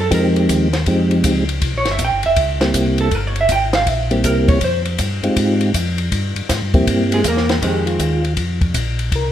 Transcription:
Already playing: tonewheel organ F#2
0.00 hollow-body jazz guitar A4
0.11 tonewheel organ F2 F3 G#3 C4 D#4 G4, hollow-body jazz guitar A#4, kick, ride
0.36 ride
0.49 tonewheel organ D#2, kick, hi-hat pedal, ride
0.73 snare, ride
0.86 tonewheel organ F2 F3 G#3 C4 D#4 G4, kick, ride
1.11 ride
1.24 tonewheel organ C#2, kick, hi-hat pedal, ride
1.49 ride
1.62 tonewheel organ C2, kick, ride
1.74 tonewheel organ A#1, hollow-body jazz guitar C#5
1.85 tonewheel organ G1, snare, ride
1.91 hollow-body jazz guitar E5
1.99 tonewheel organ A#1, kick, hi-hat pedal, ride
2.05 hollow-body jazz guitar G5
2.12 tonewheel organ G1
2.23 tonewheel organ E1, hollow-body jazz guitar E5, ride
2.36 tonewheel organ C#2, kick, ride
2.61 tonewheel organ G3 A#3 C4 E4 G4, snare, ride
2.74 tonewheel organ C2, kick, hi-hat pedal, ride
2.98 hollow-body jazz guitar A4, ride
3.11 tonewheel organ G1, hollow-body jazz guitar A#4, kick, ride
3.27 hollow-body jazz guitar C#5
3.36 ride
3.41 hollow-body jazz guitar E5
3.49 tonewheel organ G#1, hollow-body jazz guitar G5, kick, hi-hat pedal, ride
3.73 hollow-body jazz guitar F5, snare, ride
3.86 tonewheel organ A#1, hollow-body jazz guitar E5, kick, ride
4.11 tonewheel organ G3 A#3 C4 E4 G4, hollow-body jazz guitar G4, ride
4.24 tonewheel organ C2, hollow-body jazz guitar A#4, kick, hi-hat pedal, ride
4.48 hollow-body jazz guitar C#5, kick, ride
4.61 tonewheel organ F2, hollow-body jazz guitar C5, kick, ride
4.85 ride
4.98 tonewheel organ G2, kick, hi-hat pedal, ride
5.22 tonewheel organ G2 G#3 C4 D#4 F4 G4, ride
5.36 tonewheel organ G#2, kick, ride
5.61 ride
5.74 tonewheel organ F2, kick, hi-hat pedal, ride
5.98 ride
6.11 tonewheel organ G2, kick, ride
6.35 tonewheel organ G2, ride
6.49 tonewheel organ G#2, kick, snare, hi-hat pedal, ride
6.62 tonewheel organ G2
6.74 tonewheel organ F2 G3 A#3 C4 E4 G4, kick, ride
6.87 tonewheel organ G2, kick, ride
7.12 hollow-body jazz guitar G#3 G#4, ride
7.24 tonewheel organ E2, kick, hi-hat pedal, ride
7.28 hollow-body jazz guitar A#3 A#4
7.37 snare
7.49 snare, ride
7.62 tonewheel organ F2 G4, hollow-body jazz guitar D#3 G#3 C4, kick, ride
7.86 tonewheel organ F4, ride
7.99 tonewheel organ D#2, kick, hi-hat pedal, ride
8.24 ride
8.36 tonewheel organ F2, kick, ride
8.61 kick, ride
8.74 tonewheel organ A#1, kick, hi-hat pedal, ride
8.99 ride
9.12 tonewheel organ C2 A#4, kick, ride

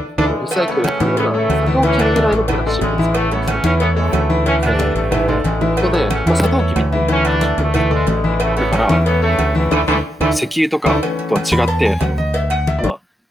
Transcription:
0.18 fingered electric bass D2, trombone section D3 E3 G#3, trombone D4, grand piano E4 A4 D5, cowbell, high conga, high timbale, claves
0.51 trombone section C#3 E3 A3, cowbell, high conga, low agogo, claves
0.68 grand piano A3 A4 C#5, trombone section B3, high conga, low agogo
0.84 trombone section C#4, cowbell, high conga, low timbale, low agogo, claves
1.00 fingered electric bass A2, grand piano E3 E4 E5, trombone section C#4, cowbell, high conga, low agogo
1.17 trombone section E3 B3, grand piano A3 A4 C#5, cowbell, high conga
1.34 trombone section C#3 E3 A3, grand piano A3 A4 C#5, high conga
1.49 fingered electric bass D2, cowbell, high conga, low timbale, low agogo, claves
1.66 grand piano E3 E4 E5, high conga
1.83 grand piano E3 E4 E5, trombone section E3 A3 C#4, cowbell, high conga, low agogo
1.99 trombone section A3 D4, cowbell, high conga, low agogo, claves
2.16 grand piano A3 A4 D5, cowbell, high conga, low timbale
2.31 fingered electric bass A1, trombone section A3, cowbell, high conga
2.48 trombone section D3 E3 A3, grand piano E3 E4 E5, cowbell, high conga, low conga, low agogo, claves
2.65 trombone section G#3, grand piano A3 A4 D5, high conga
2.81 fingered electric bass A1, trombone section D3 E3 G#3, cowbell, high conga, low timbale, low agogo
2.98 grand piano E3 E4 E5, high conga
3.14 trombone section C#3 E3 A3, cowbell, low agogo, claves
3.31 grand piano A3 A4 C#5, trombone section B3, high conga, low agogo
3.47 trombone section C#4, cowbell, high conga, low timbale, low agogo, claves
3.63 fingered electric bass E2, grand piano E3 E4 E5, trombone section C#4, cowbell, high conga, low agogo
3.80 trombone section E3 B3, grand piano A3 A4 C#5, cowbell, high conga
3.96 trombone section C#3 E3 A3, grand piano A3 A4 C#5, high conga
4.13 fingered electric bass D2, cowbell, high conga, low timbale, low agogo, claves
4.29 grand piano E3 E4 E5, high conga
4.45 grand piano E3 E4 E5, trombone section E3 A3 C#4, cowbell, low agogo
4.63 trombone section A3 D4, cowbell, high conga, low agogo, claves
4.78 grand piano A3 A4 D5, cowbell, high conga, low timbale
4.95 fingered electric bass A1, trombone section A3, cowbell, high conga
5.11 trombone section D3 E3 A3, grand piano E3 E4 E5, cowbell, high conga, low conga, high timbale, low agogo, claves
5.28 trombone section G#3, grand piano A3 A4 D5, high conga, low conga, high timbale
5.44 fingered electric bass A1, trombone section D3 E3 G#3, cowbell, high conga, low agogo
5.61 grand piano E3 E4 E5, high conga, low timbale
5.77 trombone section C#3 E3 A3, cowbell, high conga, low agogo, claves
5.94 grand piano A3 A4 C#5, trombone section B3, high conga, low agogo
6.10 trombone section C#4, cowbell, high conga, low timbale, low agogo, claves
6.26 fingered electric bass E2, grand piano E3 E4 E5, trombone section C#4, cowbell, high conga, low agogo
6.43 trombone section E3 B3, grand piano A3 A4 C#5, cowbell, high conga
6.59 grand piano A3 A4 C#5, high conga
6.76 fingered electric bass D2, cowbell, high conga, low timbale, low agogo, claves
6.92 grand piano E3 E4 E5, high conga
7.08 grand piano E3 E4 E5, trombone section E3 A3 C#4, cowbell, high conga, low agogo
7.25 trombone section A3 D4, cowbell, high conga, low agogo, claves
7.41 grand piano A3 A4 D5, cowbell, high conga, low timbale
7.58 fingered electric bass D2, trombone section A3, cowbell, high conga
7.74 trombone section D3 E3 A3, grand piano E3 E4 E5, cowbell, high conga, low conga, low agogo, claves
7.90 trombone section G#3, grand piano A3 A4 D5, high conga, low conga
8.07 fingered electric bass A1, trombone section D3 E3 G#3, cowbell, high conga, low timbale, low agogo
8.24 grand piano E3 E4 E5, high conga
8.40 trombone section C#3 E3 A3, cowbell, high conga, low agogo, claves
8.56 grand piano A3 A4 C#5, trombone section B3, high conga, low agogo
8.73 trombone section C#4, cowbell, high conga, low timbale, low agogo, claves
8.89 fingered electric bass E2, grand piano E3 E4 E5, trombone section C#4, cowbell, high conga, low agogo
9.05 trombone section E3 B3, grand piano A3 A4 C#5, cowbell, high conga
9.22 trombone section C#3 E3 A3, grand piano A3 A4 C#5, high conga
9.39 fingered electric bass D2, cowbell, high conga, low timbale, low agogo, claves
9.55 trombone section D3 E3 A3, grand piano E3 E4 E5, high conga
9.71 fingered electric bass D2, trombone section D3 E3 A3, grand piano D4 E4 A4, cowbell, high conga, high timbale, claves
9.88 fingered electric bass D2, trombone section D3 E3 A3, grand piano D4 E4 A4, cowbell, high conga, high timbale, claves
10.20 fingered electric bass D2, trombone section D3 E3 A3, grand piano D4 E4 A4, cowbell, high conga, high timbale, claves
10.86 fingered electric bass D2, trombone section D3 E3 A3, grand piano D4 E4 A4, cowbell, high conga, high timbale, claves
11.03 grand piano E3 A3 C#4, cowbell, high conga, low agogo, claves
11.19 high conga, low agogo
11.36 cowbell, high conga, low timbale, low agogo, claves
11.51 fingered electric bass E2, grand piano B5, cowbell, high conga, low agogo
11.68 grand piano A5, cowbell, high conga
11.85 grand piano G#5, high conga
12.01 fingered electric bass D2, grand piano F#5, cowbell, high conga, low timbale, low agogo, claves
12.18 grand piano D#5, high conga
12.34 grand piano E5, cowbell, high conga, low agogo
12.50 grand piano F#5, cowbell, high conga, low agogo, claves
12.67 grand piano E5, cowbell, high conga, low timbale
12.79 grand piano D5
12.83 fingered electric bass A1, grand piano E3 A3 D4, cowbell, high conga

